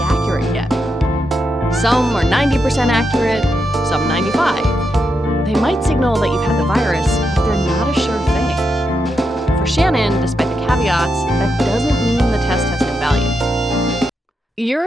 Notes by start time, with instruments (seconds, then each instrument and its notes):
Already playing: harmonica D6
0.10 fingered electric bass A1, tine electric piano C4 E4 F4 A4, kick, closed hi-hat
0.40 clean electric guitar F3 C4 E4 A4, snare
0.70 tine electric piano C4 E4 F4 A4, snare, closed hi-hat
1.01 fingered electric bass D2, clean electric guitar F3 C4 E4 A4, kick
1.31 tine electric piano C4 E4 F4 A4, closed hi-hat
1.61 fingered electric bass A1, clean electric guitar F3 C4 E4 A4
1.72 harmonica G5
1.91 tine electric piano C4 E4 F4 A4, harmonica A5, snare, closed hi-hat
2.12 harmonica F5
2.21 fingered electric bass A1, clean electric guitar F3 C4 E4 A4, kick
2.32 harmonica G5
2.52 fingered electric bass G1, tine electric piano A#3 D4 F4 A4, harmonica A5, kick, closed hi-hat
2.74 harmonica F5
2.81 clean electric guitar F3 A#3 D4 A4
2.93 harmonica G5
3.13 tine electric piano A#3 D4 F4 C5, harmonica A5, snare, closed hi-hat
3.34 harmonica F5
3.42 fingered electric bass G1, clean electric guitar F3 A#3 D4 A4, kick
3.54 harmonica D5
3.74 tine electric piano A#3 D4 F4 A4, closed hi-hat
4.02 clean electric guitar F3 A#3 D4 A4
4.21 snare
4.34 tine electric piano A#3 D4 F4 A4, snare, closed hi-hat
4.51 snare
4.63 fingered electric bass G1, clean electric guitar F3 A#3 D4 A4, kick
4.94 fingered electric bass D2, tine electric piano A#3 D4 F4 A4, kick, closed hi-hat
5.24 clean electric guitar F3 A#3 D4 A4
5.54 tine electric piano A#3 D4 F4 G4, snare, closed hi-hat
5.84 fingered electric bass G1, clean electric guitar F3 A#3 D4 A4, kick
6.15 tine electric piano A#3 D4 F4 A#4, harmonica C6, closed hi-hat
6.33 harmonica D6
6.45 fingered electric bass D2, clean electric guitar F3 A#3 D4 A4, harmonica A5
6.64 harmonica C6
6.75 tine electric piano A#3 D4 F4 A4, harmonica G5, snare, closed hi-hat
6.94 harmonica A5
7.06 fingered electric bass D2, clean electric guitar F3 A#3 D4 A4, harmonica F5, kick
7.24 harmonica G5
7.36 fingered electric bass D2, tine electric piano C4 E4 F4 A4, harmonica D5, kick, closed hi-hat
7.54 harmonica F5
7.66 clean electric guitar F3 C4 E4 A4, harmonica C5, snare
7.84 harmonica D5
7.96 tine electric piano C4 E4 F4 A4, harmonica A4, snare, closed hi-hat
8.26 fingered electric bass D2, clean electric guitar F3 C4 E4 A4, harmonica F4, kick
8.57 tine electric piano C4 F4 A4 E5, closed hi-hat
8.86 clean electric guitar F3 C4 E4 A4
9.05 snare
9.18 tine electric piano C4 E4 F4 A4, snare, closed hi-hat
9.35 snare
9.47 fingered electric bass D2, clean electric guitar F3 C4 E4 A4, kick
9.78 fingered electric bass A1, tine electric piano C4 E4 F4 A4, kick, closed hi-hat
10.07 clean electric guitar F3 C4 E4 A4, snare
10.39 tine electric piano C4 E4 F4 A4, snare, closed hi-hat
10.67 fingered electric bass D2, clean electric guitar F3 C4 E4 A4, harmonica A5, kick
10.99 tine electric piano C4 E4 F4 G4, closed hi-hat
11.27 fingered electric bass A1, clean electric guitar F3 C4 E4 A4, harmonica G5
11.59 tine electric piano C4 D4 F4 A4, harmonica F5, snare, closed hi-hat
11.88 fingered electric bass A1, clean electric guitar F3 C4 E4 A4, kick
12.19 fingered electric bass A#1, tine electric piano C4 D4 F4 G#4, harmonica G5, kick, closed hi-hat
12.49 clean electric guitar F3 A#3 D4 G#4, snare
12.80 tine electric piano C4 D4 F4 G#4, snare, closed hi-hat
13.09 fingered electric bass A#1, clean electric guitar F3 A#3 D4 G#4, harmonica F5, kick
13.40 tine electric piano C4 D4 F4 A#4, harmonica F5, closed hi-hat
13.70 clean electric guitar F3 A#3 D4 G#4
13.88 snare
14.01 tine electric piano C4 D4 F4 G#4, snare, closed hi-hat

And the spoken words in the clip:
accurate yet. Some are 90% accurate, some 95. They might signal that you've had the virus, but they're not a sure thing. For Shannon, despite the caveats, that doesn't mean the test has no value. You're